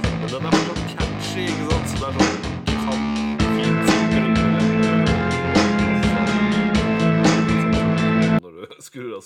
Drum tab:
HH |xxxxxxx|xxxxxxx|xxxxxxx|xxxxxxx|
SD |--o---o|--o----|--o--o-|--o--o-|
BD |o--oo--|oo-oo--|o--oo--|o--oo--|

HH |xxxxxxx|
SD |--o----|
BD |o--oo--|